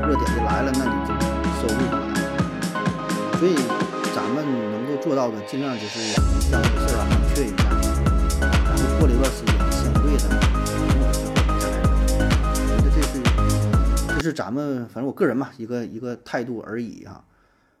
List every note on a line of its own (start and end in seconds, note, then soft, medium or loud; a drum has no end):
0.00 0.25 C#2 medium
0.00 2.36 E3 medium
0.00 2.36 G#3 medium
0.00 0.24 G#3 medium
0.00 2.36 C#4 medium
0.00 0.24 C#4 medium
0.00 0.24 E4 medium
0.00 0.24 C#5 medium
0.00 0.24 E5 loud
0.00 0.24 E6 medium
0.00 riser medium
0.15 0.29 B5 medium
0.27 0.48 C#2 medium
0.27 0.48 G#3 medium
0.27 0.48 C#4 medium
0.27 0.48 E4 medium
0.27 0.48 C#5 medium
0.27 0.48 G#5 medium
0.27 0.48 G#6 medium
0.27 snare medium
0.27 open hi-hat medium
0.39 0.46 G#5 medium
0.50 0.84 C#2 loud
0.50 0.69 G#3 medium
0.50 0.69 C#4 medium
0.50 0.69 E4 medium
0.50 0.69 C#5 medium
0.50 0.69 E5 loud
0.50 0.58 G#5 medium
0.50 0.69 E6 loud
0.50 snare medium
0.74 open hi-hat loud
0.86 1.07 C#2 medium
0.86 1.05 G#3 medium
0.86 1.05 C#4 medium
0.86 1.05 E4 medium
0.86 1.05 C#5 medium
0.86 1.05 F#5 medium
0.86 1.52 B5 medium
0.86 1.05 F#6 medium
1.09 1.66 C#2 medium
1.09 1.66 G#3 medium
1.09 1.66 C#4 medium
1.09 1.66 E4 medium
1.09 1.66 C#5 medium
1.09 1.66 E5 loud
1.09 1.66 E6 medium
1.21 snare medium
1.21 open hi-hat medium
1.45 snare medium
1.69 1.90 C#2 loud
1.69 1.89 G#3 medium
1.69 1.89 C#4 medium
1.69 1.89 E4 medium
1.69 1.89 C#5 medium
1.69 1.89 F#5 medium
1.69 1.89 F#6 medium
1.69 open hi-hat loud
1.80 snare medium
1.92 2.13 C#2 loud
1.92 2.13 G#3 medium
1.92 2.13 C#4 medium
1.92 2.13 E4 medium
1.92 2.13 C#5 medium
1.92 2.13 E5 loud
1.92 2.13 E6 medium
2.16 2.37 C#2 medium
2.16 2.37 G#3 medium
2.16 2.37 C#4 medium
2.16 2.37 E4 medium
2.16 2.37 C#5 medium
2.16 2.37 G#5 medium
2.16 2.37 G#6 medium
2.16 snare medium
2.16 open hi-hat medium
2.39 2.73 G#1 loud
2.39 6.14 D#3 medium
2.39 2.58 G#3 medium
2.39 6.14 G#3 medium
2.39 2.58 C4 medium
2.39 6.14 C4 medium
2.39 2.58 D#4 medium
2.39 2.58 C5 medium
2.39 2.58 D#5 medium
2.39 2.58 D#6 medium
2.39 kick loud
2.39 snare medium
2.63 snare medium
2.63 open hi-hat loud
2.75 2.96 G#1 medium
2.75 2.94 G#3 medium
2.75 2.94 C4 medium
2.75 2.94 D#4 medium
2.75 2.94 C5 medium
2.75 2.94 F#5 medium
2.75 3.32 C6 medium
2.75 2.94 F#6 medium
2.87 kick loud
2.87 snare medium
2.98 3.32 G#1 medium
2.98 3.32 G#3 medium
2.98 3.32 C4 medium
2.98 3.32 D#4 medium
2.98 3.32 C5 medium
2.98 3.32 D#5 medium
2.98 3.32 D#6 medium
3.10 snare medium
3.10 open hi-hat medium
3.34 3.67 G#1 loud
3.34 3.53 G#3 medium
3.34 3.53 C4 medium
3.34 3.53 D#4 medium
3.34 3.53 C5 medium
3.34 3.53 D#5 loud
3.34 3.53 D#6 medium
3.34 kick loud
3.34 snare medium
3.58 snare medium
3.58 open hi-hat loud
3.69 3.91 G#1 loud
3.69 3.88 G#3 medium
3.69 3.88 C4 medium
3.69 3.88 D#4 medium
3.69 3.88 C5 medium
3.69 3.88 F#5 medium
3.69 4.27 C6 medium
3.69 3.88 F#6 medium
3.81 kick loud
3.81 snare medium
3.93 4.26 G#1 loud
3.93 4.27 G#3 medium
3.93 4.27 C4 medium
3.93 4.27 D#4 medium
3.93 4.27 C5 medium
3.93 4.27 D#5 medium
3.93 4.27 D#6 medium
4.05 snare medium
4.05 open hi-hat loud
5.23 reverse cymbal medium
6.17 6.50 C#2 loud
6.17 9.92 E3 medium
6.17 6.36 G#3 medium
6.17 13.69 G#3 medium
6.17 6.36 C#4 medium
6.17 8.04 C#4 medium
6.17 6.36 E4 medium
6.17 6.36 C#5 medium
6.17 6.36 E5 loud
6.17 6.36 E6 loud
6.17 kick loud
6.17 crash loud
6.17 sub drop medium
6.17 shaker soft
6.29 shaker soft
6.41 open hi-hat loud
6.41 shaker medium
6.53 6.74 C#2 loud
6.53 6.72 G#3 medium
6.53 6.72 C#4 medium
6.53 6.72 E4 medium
6.53 6.72 C#5 medium
6.53 6.72 F#5 medium
6.53 6.72 F#6 medium
6.53 shaker soft
6.65 kick loud
6.65 clap loud
6.65 shaker soft
6.76 7.30 C#2 loud
6.76 7.33 G#3 medium
6.76 7.33 C#4 medium
6.76 7.33 E4 medium
6.76 7.33 C#5 medium
6.76 7.33 E5 loud
6.76 7.33 E6 medium
6.76 shaker soft
6.88 open hi-hat loud
6.88 shaker medium
7.00 shaker soft
7.12 kick loud
7.12 clap medium
7.12 shaker soft
7.24 shaker soft
7.35 open hi-hat loud
7.35 shaker medium
7.47 shaker soft
7.59 kick loud
7.59 clap loud
7.59 shaker soft
7.71 8.04 C#2 loud
7.71 7.90 G#3 loud
7.71 7.90 C#4 medium
7.71 7.90 E4 medium
7.71 7.90 C#5 medium
7.71 7.90 E5 loud
7.71 7.90 E6 loud
7.71 shaker soft
7.83 open hi-hat loud
7.83 shaker medium
7.95 shaker soft
8.06 8.39 C#2 loud
8.06 8.25 G#3 medium
8.06 8.25 C#4 medium
8.06 8.25 E4 medium
8.06 8.25 C#5 medium
8.06 8.25 E5 loud
8.06 8.25 E6 loud
8.06 kick loud
8.06 shaker soft
8.18 shaker soft
8.30 open hi-hat loud
8.30 shaker medium
8.42 8.63 C#2 loud
8.42 8.60 G#3 medium
8.42 8.60 C#4 medium
8.42 8.60 E4 medium
8.42 8.60 C#5 medium
8.42 8.60 F#5 medium
8.42 8.61 F#6 medium
8.42 shaker soft
8.54 kick loud
8.54 clap loud
8.54 shaker soft
8.65 9.19 C#2 medium
8.65 9.22 G#3 medium
8.65 9.22 C#4 medium
8.65 9.22 E4 medium
8.65 9.22 C#5 medium
8.65 9.22 E5 loud
8.65 9.22 E6 medium
8.65 shaker soft
8.77 open hi-hat loud
8.77 shaker medium
8.89 shaker soft
9.01 kick loud
9.01 shaker soft
9.13 shaker soft
9.24 clap medium
9.24 open hi-hat loud
9.24 shaker medium
9.37 shaker soft
9.48 kick loud
9.48 clap loud
9.48 shaker soft
9.60 9.93 C#2 loud
9.60 9.79 G#3 loud
9.60 9.79 C#4 medium
9.60 9.79 E4 medium
9.60 9.79 C#5 medium
9.60 9.79 E5 loud
9.60 9.79 E6 loud
9.60 shaker soft
9.72 open hi-hat loud
9.72 shaker medium
9.84 shaker soft
9.95 10.28 G#1 loud
9.95 13.70 D#3 medium
9.95 10.14 G#3 medium
9.95 13.70 C4 medium
9.95 10.14 C4 medium
9.95 10.14 D#4 medium
9.95 10.14 C5 medium
9.95 10.14 D#5 loud
9.95 10.14 D#6 loud
9.95 kick loud
9.95 shaker soft
10.07 shaker soft
10.19 open hi-hat loud
10.19 shaker medium
10.31 10.52 G#1 loud
10.31 10.49 G#3 medium
10.31 10.50 C4 medium
10.31 10.50 D#4 medium
10.31 10.50 C5 medium
10.31 10.50 F#5 medium
10.31 10.50 F#6 medium
10.31 shaker soft
10.43 kick loud
10.43 clap loud
10.43 shaker soft
10.54 11.08 G#1 loud
10.54 11.11 G#3 medium
10.54 11.11 C4 medium
10.54 11.11 D#4 medium
10.54 11.11 C5 medium
10.54 11.11 D#5 loud
10.54 11.11 D#6 medium
10.54 shaker soft
10.66 open hi-hat loud
10.66 shaker medium
10.78 shaker soft
10.90 kick loud
10.90 clap medium
10.90 shaker soft
11.02 shaker soft
11.13 open hi-hat loud
11.13 shaker medium
11.25 shaker soft
11.37 kick loud
11.37 clap loud
11.37 shaker soft
11.49 11.82 G#1 loud
11.49 11.68 G#3 loud
11.49 11.68 C4 medium
11.49 11.68 D#4 medium
11.49 11.68 C5 medium
11.49 11.68 D#5 loud
11.49 11.68 D#6 loud
11.49 shaker soft
11.61 open hi-hat loud
11.61 shaker medium
11.73 shaker soft
11.84 12.17 G#1 loud
11.84 12.03 G#3 medium
11.84 12.03 C4 medium
11.84 12.03 D#4 medium
11.84 12.03 C5 medium
11.84 12.03 D#5 loud
11.84 12.03 D#6 loud
11.84 kick loud
11.84 shaker soft
11.96 shaker soft
12.08 open hi-hat loud
12.08 shaker medium
12.20 12.41 G#1 loud
12.20 12.38 G#3 medium
12.20 12.38 C4 medium
12.20 12.39 D#4 medium
12.20 12.38 C5 medium
12.20 12.38 F#5 medium
12.20 12.38 F#6 medium
12.20 shaker soft
12.31 kick loud
12.31 clap loud
12.31 shaker soft
12.43 12.97 G#1 medium
12.43 13.00 G#3 medium
12.43 13.00 C4 medium
12.43 13.00 D#4 medium
12.43 13.00 C5 medium
12.43 13.00 D#5 loud
12.43 13.00 D#6 medium
12.43 shaker soft
12.55 open hi-hat loud
12.55 shaker medium
12.67 shaker soft
12.79 kick loud
12.79 shaker soft
12.91 shaker soft
13.02 clap medium
13.02 open hi-hat loud
13.02 shaker medium
13.14 shaker soft
13.26 kick loud
13.26 clap loud
13.26 shaker soft
13.38 13.71 G#2 loud
13.38 13.57 G#3 loud
13.38 13.57 C4 medium
13.38 13.57 D#4 medium
13.38 13.57 C5 medium
13.38 13.57 D#5 loud
13.38 13.57 D#6 loud
13.38 shaker soft
13.50 open hi-hat loud
13.50 shaker medium
13.62 shaker soft
13.73 14.06 A1 loud
13.73 14.21 E3 medium
13.73 14.21 A3 medium
13.73 13.92 A3 medium
13.73 14.21 C#4 medium
13.73 13.92 C#4 medium
13.73 13.92 E4 medium
13.73 13.92 C#5 medium
13.73 13.92 E5 loud
13.73 13.92 E6 loud
13.73 kick loud
13.73 shaker soft
13.85 shaker soft
13.97 open hi-hat loud
13.97 shaker medium
14.09 14.21 A1 loud
14.09 14.21 A3 medium
14.09 14.21 C#4 medium
14.09 14.21 E4 medium
14.09 14.21 C#5 medium
14.09 14.21 F#5 medium
14.09 14.21 F#6 medium
14.09 shaker soft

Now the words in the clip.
热点一来了，那你就收入就来了啊。所以咱们能够做到的，尽量就是让这个事儿啊冷却一下，然后过了一段时间，相对的平稳了之后再来聊一聊啊。我觉得这是。这是咱们，反正我个人嘛，一个一个态度而已哈。